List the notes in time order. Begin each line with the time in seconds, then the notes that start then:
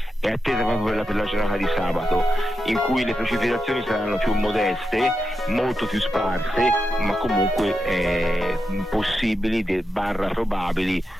0.47 F#4 B4 D#5 F#5
0.68 D#5
0.86 F#4 B4 C#5 D#5 F#5
1.07 F#4 B4 D#5 F#5
1.16 B4
1.24 F#4 B4 D#5 F#5
1.44 F#4 B4 D#5 F#5
1.54 C#5
1.62 G#4 B4 E5 F#5
1.80 E5
1.99 G#4 B4 E5 F#5
2.19 G#4 B4 E5 F#5
2.37 G#4 B4 E5 F#5
2.58 G#4 B4 E5 F#5
2.75 G#4 B4 C#5 F5
2.97 D#5
3.11 G#4 B4 C#5 F5
3.31 G#4 B4 C#5 F5
3.42 B4
3.48 G#4 B4 C#5 F5
3.68 G#4 B4 C#5 F5
3.76 C#5
3.85 F#4 A#4 C#5 F#5
4.07 E5
4.23 F#4 A#4 C#5 F#5
4.43 F#4 A#4 C#5 F#5
4.61 F#4 A#4 C#5 F#5
4.98 D#4 B4 D#5 F#5
5.17 D#5
5.28 D#5
5.36 D#4 B4 C#5 D#5 F#5
5.58 D#4 B4 D#5 F#5
5.64 B4
5.74 D#4 B4 D#5 F#5
6.02 C#5
6.13 E4 G#4 B4 C#5 E5
6.24 B4
6.34 E5
6.52 E4 G#4 C#5 E5 G#5
6.72 E4 G#4 C#5 E5
6.91 E4 G#4 C#5 E5
7.10 E4 G#4 C#5 E5
7.28 F#4 A#4 C#5 F#5
7.49 D#5
7.66 F#4 A#4 C#5 F#5
7.87 F#4 A#4 C#5 F#5
7.96 B4
8.04 F#4 A#4 C#5 D#5 F#5
8.22 F#4 A#4 C#5 F#5
8.41 D#4 B4 D#5 F#5
8.78 D#4 B4 D#5 F#5
8.98 D#4 B4 D#5 F#5